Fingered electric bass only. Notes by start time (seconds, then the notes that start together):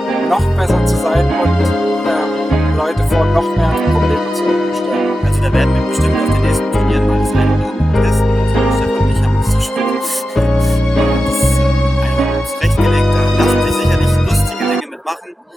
0.39 F1
0.69 A#1
1.15 C#2
1.45 F2
2.51 D#2
2.96 G#1
3.11 G1
3.56 A#1
3.87 D#2
5.23 G1
5.53 C2
5.98 D#2
6.28 G1
6.74 G#1
7.34 G1
7.80 D#2
7.95 G#1
8.86 muted fingered electric bass stroke
9.00 G1
9.16 G1
9.47 G#1
10.37 A#1
11.28 muted fingered electric bass stroke
11.43 C2
12.18 A#1
12.63 G#1
12.78 G1
13.70 muted fingered electric bass stroke
13.85 F1
14.00 F1
14.30 G1